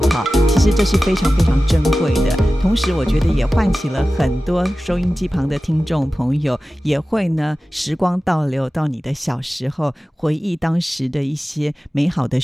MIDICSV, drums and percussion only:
0, 0, Header, 1, 2, 480
1, 0, Start_track
1, 0, Tempo, 454545
1, 597, Time_signature, 4, 2, 24, 8
1, 12632, End_track
2, 0, Start_track
2, 0, Title_t, "Drums"
2, 33, Note_on_c, 9, 42, 64
2, 115, Note_on_c, 9, 37, 123
2, 139, Note_off_c, 9, 42, 0
2, 221, Note_off_c, 9, 37, 0
2, 272, Note_on_c, 9, 76, 79
2, 356, Note_on_c, 9, 46, 102
2, 378, Note_off_c, 9, 76, 0
2, 462, Note_off_c, 9, 46, 0
2, 514, Note_on_c, 9, 42, 59
2, 598, Note_on_c, 9, 36, 120
2, 619, Note_off_c, 9, 42, 0
2, 703, Note_off_c, 9, 36, 0
2, 754, Note_on_c, 9, 42, 34
2, 837, Note_on_c, 9, 37, 65
2, 837, Note_on_c, 9, 46, 102
2, 859, Note_off_c, 9, 42, 0
2, 943, Note_off_c, 9, 37, 0
2, 943, Note_off_c, 9, 46, 0
2, 994, Note_on_c, 9, 37, 48
2, 994, Note_on_c, 9, 42, 60
2, 995, Note_on_c, 9, 36, 61
2, 1076, Note_off_c, 9, 37, 0
2, 1076, Note_on_c, 9, 37, 119
2, 1100, Note_off_c, 9, 42, 0
2, 1101, Note_off_c, 9, 36, 0
2, 1182, Note_off_c, 9, 37, 0
2, 1235, Note_on_c, 9, 37, 54
2, 1235, Note_on_c, 9, 42, 34
2, 1317, Note_on_c, 9, 46, 99
2, 1317, Note_on_c, 9, 76, 59
2, 1341, Note_off_c, 9, 37, 0
2, 1341, Note_off_c, 9, 42, 0
2, 1423, Note_off_c, 9, 46, 0
2, 1423, Note_off_c, 9, 76, 0
2, 1474, Note_on_c, 9, 42, 60
2, 1475, Note_on_c, 9, 36, 108
2, 1580, Note_off_c, 9, 42, 0
2, 1581, Note_off_c, 9, 36, 0
2, 1796, Note_on_c, 9, 46, 101
2, 1798, Note_on_c, 9, 36, 110
2, 1902, Note_off_c, 9, 46, 0
2, 1904, Note_off_c, 9, 36, 0
2, 1953, Note_on_c, 9, 42, 64
2, 2036, Note_on_c, 9, 37, 125
2, 2059, Note_off_c, 9, 42, 0
2, 2142, Note_off_c, 9, 37, 0
2, 2196, Note_on_c, 9, 36, 60
2, 2276, Note_on_c, 9, 46, 98
2, 2301, Note_off_c, 9, 36, 0
2, 2382, Note_off_c, 9, 46, 0
2, 2433, Note_on_c, 9, 42, 60
2, 2518, Note_on_c, 9, 36, 113
2, 2538, Note_off_c, 9, 42, 0
2, 2624, Note_off_c, 9, 36, 0
2, 2995, Note_on_c, 9, 37, 116
2, 3101, Note_off_c, 9, 37, 0
2, 3395, Note_on_c, 9, 36, 105
2, 3501, Note_off_c, 9, 36, 0
2, 3718, Note_on_c, 9, 36, 107
2, 3823, Note_off_c, 9, 36, 0
2, 3955, Note_on_c, 9, 37, 117
2, 4061, Note_off_c, 9, 37, 0
2, 4437, Note_on_c, 9, 36, 107
2, 4543, Note_off_c, 9, 36, 0
2, 4916, Note_on_c, 9, 37, 114
2, 5022, Note_off_c, 9, 37, 0
2, 5315, Note_on_c, 9, 36, 97
2, 5420, Note_off_c, 9, 36, 0
2, 5637, Note_on_c, 9, 36, 103
2, 5743, Note_off_c, 9, 36, 0
2, 5876, Note_on_c, 9, 37, 114
2, 5981, Note_off_c, 9, 37, 0
2, 6035, Note_on_c, 9, 36, 57
2, 6141, Note_off_c, 9, 36, 0
2, 6358, Note_on_c, 9, 36, 107
2, 6463, Note_off_c, 9, 36, 0
2, 6837, Note_on_c, 9, 37, 110
2, 6942, Note_off_c, 9, 37, 0
2, 7236, Note_on_c, 9, 36, 97
2, 7341, Note_off_c, 9, 36, 0
2, 7558, Note_on_c, 9, 36, 97
2, 7664, Note_off_c, 9, 36, 0
2, 7797, Note_on_c, 9, 37, 115
2, 7902, Note_off_c, 9, 37, 0
2, 8278, Note_on_c, 9, 36, 101
2, 8384, Note_off_c, 9, 36, 0
2, 8676, Note_on_c, 9, 36, 54
2, 8757, Note_on_c, 9, 37, 114
2, 8781, Note_off_c, 9, 36, 0
2, 8862, Note_off_c, 9, 37, 0
2, 9156, Note_on_c, 9, 36, 96
2, 9261, Note_off_c, 9, 36, 0
2, 9478, Note_on_c, 9, 36, 99
2, 9584, Note_off_c, 9, 36, 0
2, 9717, Note_on_c, 9, 37, 116
2, 9822, Note_off_c, 9, 37, 0
2, 9876, Note_on_c, 9, 36, 53
2, 9981, Note_off_c, 9, 36, 0
2, 12632, End_track
0, 0, End_of_file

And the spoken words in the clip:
哈，其实这是非常非常珍贵的。同时，我觉得也唤起了很多收音机旁的听众朋友，也会呢，时光倒流到你的小时候，回忆当时的一些美好的。